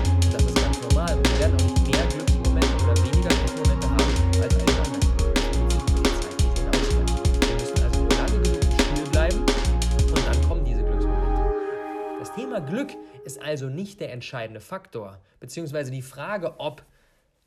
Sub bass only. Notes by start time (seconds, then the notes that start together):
0.05 F2
0.39 A#1
0.65 A#1
0.91 A#1
1.17 A#1
1.42 F2
1.76 A#1
2.03 A#1
2.27 A#1
2.54 A#1
2.79 F2
3.13 A#1
3.40 A#1
3.65 A#1
3.91 A#1
4.16 F2
4.50 A#1
4.77 A#1
5.02 D#1
5.28 D#1
5.53 A#1
5.88 D#1
6.14 D#1
6.39 D#1
6.65 D#1
6.90 A#1
7.25 D#1
7.51 D#1
7.76 D#1
8.03 D#1
8.28 A#1
8.62 D#1
8.88 D#1
9.13 D#1
9.40 D#1
9.65 A#1
9.99 D#1
10.25 D#2
10.50 F1